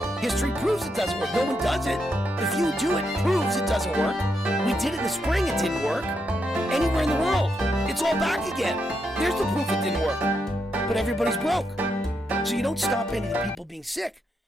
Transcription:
<<
  \new Staff \with { instrumentName = "Fiddle" } { \time 4/4 \key g \dorian \tempo 4 = 230 d''8 e''8 d''8 r2 f''8~ | f''8 g''8 f''8 r2 a''8 | r2 \tuplet 3/2 { g''8 f''8 g''8 } a''8 f''8 | e''8 d''8 c''8 b'8 bes'8 a'8 f'8 g'8 |
bes'8 d''8 e''8 c''8 bes'8 a'8 g'8 f'8 | e''8 d''8 bes'8 e''4. r4 | a'8 c''8 e''8 d''8 c''8 f''8 a''8 c'''8 | bes''8 a''8 g''8 e''8 f''8 bes''8 r4 |
c''4. e''8 f''8 g''8 f''8 a''8 | bes''8 a''8 g''8 f''8 g''8 d''8 r4 | r1 | r1 |
r1 | }
  \new Staff \with { instrumentName = "Resonator guitar played with a steel bar" } { \time 4/4 \key g \dorian r1 | r1 | r1 | r1 |
r1 | r1 | r1 | r1 |
r1 | r1 | r4 g'4 bes'8 d''8 f''8 g''8 | r1 |
r4 g'4 bes'8 d''8 f''8 g''8 | }
  \new Staff \with { instrumentName = "Mandolin" } { \time 4/4 \key g \dorian r1 | r1 | r4 <bes g' d'' g''>8 r4. <bes g' d'' g''>8 r8 | r4 <bes g' d'' g''>8 r4. <bes g' d'' g''>8 r8 |
r4 <bes g' d'' g''>8 r4. <bes g' d'' g''>8 r8 | r4 <c' e' c'' g''>8 r4. <c' e' c'' g''>8 r8 | r4 <c' f' c'' a''>8 r4. <c' f' c'' a''>8 r8 | r4 <bes g' d'' g''>8 r4. <bes g' d'' g''>8 r8 |
r4 <c' f' c'' a''>8 r4. <c' f' c'' a''>8 r8 | r4 <bes g' d'' g''>8 r4. <bes g' d'' g''>8 r8 | r4 <bes g' d'' g''>8 r4. <bes g' d'' g''>8 r8 | r4 <bes g' d'' g''>8 r4. <bes g' d'' g''>8 r8 |
r4 <bes g' d'' g''>8 r4. <bes g' d'' g''>8 r8 | }
  \new Staff \with { instrumentName = "Five-string banjo" } { \time 4/4 \key g \dorian d'8 d'8 g'8 g8 d'8 g8 d'8 d8 | f'8 g'8 f'8 a8 f'8 a8 f'8 c'8 | g8 d'8 d'8 g'8 g8 d'8 g'8 g8 | g8 d'8 d'8 g'8 g8 d'8 g'8 g8 |
d'4 g'8 g8 d'8 g8 d'8 d8 | e'8 g'8 e'8 g8 e'8 g8 e'8 c'8 | a8 c'8 f'8 g'8 a8 f'8 g'8 a8 | d'4 g'8 g8 d'8 g8 d'8 d8 |
a8 c'8 f'8 g'8 a8 f'8 g'8 a8 | d'8 d'8 g'8 d'8 d'8 g'8 d'8 d'8 | r4 <g d'>8 r4. <g d'>8 r8 | r4 <g d'>8 r4. <g d'>8 r8 |
r4 <g d'>8 r4. <g d'>8 r8 | }
  \new Staff \with { instrumentName = "Steel-string acoustic guitar" } { \time 4/4 \key g \dorian << { r4 <g bes d' g'>8 <d' g'>8 r2 | r4 <f a c' f'>8 <c' f'>8 r4 <f a c' f'>4 | r4 <g bes d' g'>8 <d' g'>8 r4 <g bes d' g'>4 | r4 <g bes d' g'>4 r4 <g bes d' g'>8 <d' g'>8 |
r4 <g bes d' g'>4 r2 | r4 <e g c' e'>8 <c' e'>8 r2 | r4 <f a c' f'>4 r4 <f a c' f'>8 <c' f'>8 | r4 <g bes d' g'>4 r4 <g bes d' g'>8 <d' g'>8 |
r4 <f a c' f'>4 r4 <f a c' f'>4 | r4 <g bes d' g'>4 r4 <g bes d' g'>4 | r4 <g bes d' g'>4 r4 <g bes d' g'>4 | r4 <g bes d' g'>4 r4 <g bes d' g'>4 |
r4 <g bes d' g'>4 r2 | } \\ { g,2 a,4 g,4 | f,2 c2 | g,2 d2 | g,2 d2 |
g,2 a,4 bes,4 | c2 a,4 g,4 | f,2 c2 | g,2 d2 |
f,2 c2 | g,2 d2 | g,2 d2 | g,2 d2 |
g,2 a,4 bes,4 | } >> }
  \new Staff \with { instrumentName = "Upright bass" } { \clef bass \time 4/4 \key g \dorian g,4 c,4 d,4 e,4 | f,2 c,2 | g,2 d,2 | g,2 d,2 |
g,2 d,2 | c,4 c,4 d,4 e,4 | f,2 c,2 | g,4 c,4 r4 e,4 |
f,2 c,2 | g,2 d,2 | g,,2 d,2 | g,,2 d,2 |
g,,2 a,,4 bes,,4 | }
>>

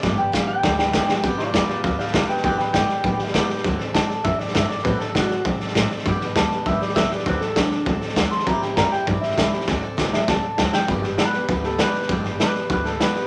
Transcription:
<<
  \new Staff \with { instrumentName = "Clean electric guitar" } { \time 4/4 \key g \major \tempo 4 = 199 r8 g''8 f''8 g''4 g''4. | r8 <f' d''>8 <f' d''>8 <f' d''>8 <d'' f''>8 <d'' f''>8 <d'' f''>8 <b' g''>8 | <b' g''>8 <b' g''>8 g''2 r4 | r4 a''4 e''8 d''8 e''8 d''8 |
b'8 a'8 fis'4 r2 | r4 a''4 e''8 d''8 e''8 d''8 | b'8 a'8 d'4 r4. c'''8 | bes''8 g''8 bes''8 g''8 d''8 e''4 r8 |
r4. e''8 a''4. g''8 | r4 b'4 b'8 a'8 b'4 | r4 b'4 b'8 a'8 b'4 | }
  \new Staff \with { instrumentName = "Steel-string acoustic guitar" } { \time 4/4 \key g \major <g, d g b d' g'>8 <g b d' g'>8 <g, d g b d' g'>8 <g b d' g'>8 <g b d' g'>8 <g b d' g'>8 <g, d g b d' g'>8 <g b d' g'>8 | <g, d g b d' g'>8 <g b d' g'>8 <g, d g b d' g'>8 <g b d' g'>8 <g b d' g'>8 <g b d' g'>8 <g, d g b d' g'>8 <g b d' g'>8 | <g, d g b d' g'>8 <g b d' g'>8 <g, d g b d' g'>8 <g b d' g'>8 <g b d' g'>8 <g b d' g'>8 <g, d g b d' g'>8 <g b d' g'>8 | <d fis c' d' a'>8 <c' d' a'>8 <d fis c' d' a'>8 <c' d' a'>8 <fis c' d' a'>8 <c' d' a'>8 <d fis c' d' a'>8 <c' d' a'>8 |
<d fis c' d' a'>8 <c' d' a'>8 <d fis c' d' a'>8 <c' d' a'>8 <fis c' d' a'>8 <c' d' a'>8 <d fis c' d' a'>8 <c' d' a'>8 | <g, d g b d' g'>8 <g b d' g'>8 <g, d g b d' g'>8 <g b d' g'>8 <g b d' g'>8 <g b d' g'>8 <g, d g b d' g'>8 <g b d' g'>8 | <d fis c' d' a'>8 <c' d' a'>8 <d fis c' d' a'>8 <c' d' a'>8 <fis c' d' a'>8 <c' d' a'>8 <d fis c' d' a'>8 <c' d' a'>8 | <c g c' e' g'>8 <c' e' g'>8 <c g c' e' g'>8 <c' e' g'>8 <g c' e' g'>8 <c' e' g'>8 <c g c' e' g'>8 <c' e' g'>8 |
<d fis c' d' a'>8 <c' d' a'>8 <d fis c' d' a'>8 <c' d' a'>8 <fis c' d' a'>8 <c' d' a'>8 <d fis c' d' a'>8 <c' d' a'>8 | <g, d g b d' g'>8 <g b d' g'>8 <g, d g b d' g'>8 <g b d' g'>8 <g b d' g'>8 <g b d' g'>8 <g, d g b d' g'>8 <g b d' g'>8 | <g, d g b d' g'>8 <g b d' g'>8 <g, d g b d' g'>8 <g b d' g'>8 <g b d' g'>8 <g b d' g'>8 <g, d g b d' g'>8 <g b d' g'>8 | }
  \new Staff \with { instrumentName = "Upright bass" } { \clef bass \time 4/4 \key g \major g,,4. r8 d,4. r8 | g,8 r8 e,8 r8 d,8 r8 c,8 r8 | b,,8 r8 g,,8 r8 a,,8 r8 b,,8 r8 | d,8 r4. fis,8 r8 g,8 r8 |
a,8 r8 b,8 r8 c8 r8 a,8 r8 | g,8 r8 d,8 r8 b,,8 r8 c,8 r8 | d,8 r8 b,,8 r8 c,8 r8 d,8 r8 | e,8 r8 fis,8 r8 g,8 r8 c,8 r8 |
d,8 r8 b,,8 r8 c,8 r8 d,8 r8 | g,,4. r8 d,4. r8 | g,,4. r8 d,4. r8 | }
  \new DrumStaff \with { instrumentName = "Drums" } \drummode { \time 4/4 <bd sn>4 <hhp bd sn>4 <bd sn>8 sn8 <hhp bd sn>8 sn8 | <bd sn>8 sn8 <hhp bd sn>8 sn8 <bd sn>8 sn16 sn16 <hhp bd sn>8 sn16 sn16 | <bd sn>8 sn8 <hhp bd sn>8 sn8 <bd sn>8 sn16 sn16 <hhp bd sn>8 sn16 sn16 | <bd sn>8 sn8 <hhp bd sn>8 sn8 <bd sn>8 sn16 sn16 <hhp bd sn>8 sn16 sn16 |
<bd sn>8 sn8 <hhp bd sn>8 sn8 <bd sn>8 sn16 sn16 <hhp bd sn>8 sn16 sn16 | <bd sn>8 sn8 <hhp bd sn>8 sn8 <bd sn>8 sn16 sn16 <hhp bd sn>8 sn16 sn16 | <bd sn>8 sn8 <hhp bd sn>8 sn8 <bd sn>8 sn16 sn16 <hhp bd sn>8 sn16 sn16 | <bd sn>8 sn8 <hhp bd sn>8 sn8 <bd sn>8 sn16 sn16 <hhp bd sn>8 sn16 sn16 |
<bd sn>4 <hhp bd sn>8 sn8 <bd sn>4 <hhp bd sn>8 sn8 | <bd sn>8 sn8 <hhp sn>8 sn8 <bd sn>8 sn8 <hhp sn>8 sn16 sn16 | <bd sn>8 sn8 <hhp sn>8 sn8 <bd sn>8 sn8 <hhp sn>8 sn8 | }
>>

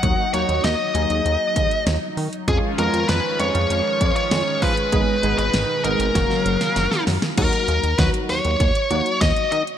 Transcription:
<<
  \new Staff \with { instrumentName = "Lead electric guitar" } { \time 4/4 \key dis \minor \tempo 4 = 98 fis''8 cis''8 dis''2 r4 | gis'8 ais'8 b'8 cis''4~ cis''16 cis''8. b'8~ | b'8. b'8. ais'2 r8 | ais'4 b'8 cis''4. dis''8 dis''8 | }
  \new Staff \with { instrumentName = "Analog polysynth" } { \time 4/4 \key dis \minor <fis ais dis' fis'>8 <fis ais dis' fis'>8. r16 <fis ais dis' gis'>4. r4 | <gis cis' eis' gis'>8 <gis b cis' eis'>8. r16 <gis cis' eis' b'>4. r4 | <gis b dis' gis'>8 <gis b dis' gis'>8. r16 <gis b dis' gis'>8 <fis ais cis' fis'>4. r8 | <fis ais dis' fis'>8. r16 <fis dis' fis'>4 r8 <fis ais dis' fis'>4 r8 | }
  \new Staff \with { instrumentName = "Analog synth pad" } { \clef bass \time 4/4 \key dis \minor << { dis'1 | <dis eis cis' eis'>1 | <b, dis dis'>2 <cis eis''>2 | r1 | } \\ { fis1 | gis1~ | gis2 fis2 | r1 | } >> }
  \new Staff \with { instrumentName = "Analog synth bass" } { \clef bass \time 4/4 \key dis \minor dis,16 r16 dis,16 dis,16 dis,16 r16 dis,16 dis,16 dis,16 r16 dis,16 r16 dis,16 r16 dis16 r16 | eis,16 r16 eis,16 eis,16 eis,16 r16 eis,16 eis,16 eis,16 r16 eis,16 r16 eis,16 r16 eis16 r16 | gis,,16 r16 gis,,16 gis,,16 gis,,16 r16 gis,,16 gis,,16 fis,,16 r16 fis,,16 r16 fis,,16 r16 fis,16 r16 | dis,16 r16 dis,16 dis,16 dis,16 r16 dis,16 dis,16 dis,16 r16 dis,16 r16 dis,16 r16 dis16 r16 | }
  \new DrumStaff \with { instrumentName = "Drums" } \drummode { \time 4/4 <hh bd>8 hh16 hh16 <hh sn>8 hh16 hh16 hh8 <hh bd>16 hh16 <hh sn>8 hho16 hh16 | <hh bd>8 hh16 hh16 <hh sn>8 hh16 hh16 hh8 <hh bd>16 hh16 <hh sn>8 <hho bd>16 hh16 | <hh bd>8 hh16 hh16 <hh sn>8 hh16 hh16 <hh bd sn>16 sn16 hh16 <hh sn>16 <hh sn>16 sn16 <hho sn>16 <hh sn>16 | <cymc hh bd>16 hh16 hh16 hh16 <hh bd sn>16 hh16 hho16 hh16 <hh bd>16 hh16 hh16 hh16 <hh bd sn>16 hh16 hh16 hh16 | }
>>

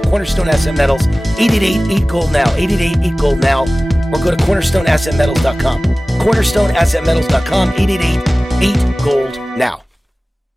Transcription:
<<
  \new Staff \with { instrumentName = "Analog synth pad" } { \time 4/4 \key e \dorian \tempo 4 = 124 << { b''2 b''2 | b''1~ | b''1~ | b''1~ |
b''1 | } \\ { <e e' g''>2 <a e' cis''>2 | <e e' g''>1~ | <e e' g''>1 | <b fis' d''>1~ |
<b fis' d''>1 | } >> }
  \new Staff \with { instrumentName = "Analog synth bass" } { \clef bass \time 4/4 \key e \dorian e,,8 e,,8 e,,8 e,,8 a,,8 a,,8 e,8 a,,8 | e,,8 e,,8 e,,8 e,,8 e,8 e,,8 e,8 e,,8 | e,,8 e,,8 e,,8 e,,8 e,8 e,,8 e,8 e,,8 | b,,8 b,,8 b,,8 b,,8 fis,,8 b,,8 fis,,8 b,,8 |
b,,8 b,,8 b,,8 b,,8 b,,8 b,,8 r4 | }
  \new DrumStaff \with { instrumentName = "Drums" } \drummode { \time 4/4 <hh bd>16 hh16 hho16 hh16 <hh bd sn>16 hh16 hho16 hh16 <hh bd>16 <hh sn>16 hho16 hh16 <hh bd sn>16 hh16 hho16 hh16 | <hh bd>16 hh16 hho16 hh16 <hh bd sn>16 hh16 hho16 hh16 <hh bd>16 hh16 hho16 hh16 <hh bd sn>16 hh16 hho16 hh16 | <hh bd>16 hh16 hho16 hh16 <hh bd sn>16 hh16 hho16 hh16 <hh bd sn>16 hh16 hho16 hh16 <hh bd sn>16 hh16 hho16 hh16 | <hh bd>16 hh16 hho16 hh16 <hh bd sn>16 hh16 hho16 hh16 <hh bd>16 hh16 hho16 hh16 <hh bd sn>16 hh16 hho16 hh16 |
<hh bd>16 hh16 hho16 hh16 <hh bd sn>16 hh16 hho16 hh16 <hh bd sn>16 hh16 hho16 hh16 r4 | }
>>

